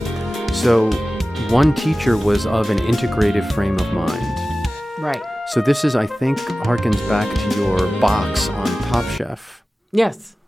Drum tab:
CC |----------------|----------------|x---------------|x---------------|
HH |x-x-x-x-x-x-x-o-|x-x-x-x-x-x-x-o-|----------------|--x-x-x-x-x-x-o-|
SD |---oo----o--oo--|--o-o-------oo--|------------o---|---oo-------oo--|
T1 |----------------|----------------|-------------o--|----------------|
T2 |----------------|----------------|--------------o-|----------------|
FT |----------------|----------------|---------------o|----------------|
BD |---o--o-o--o----|o--o--o-o-o-----|o---------------|o--o--o-o-o---o-|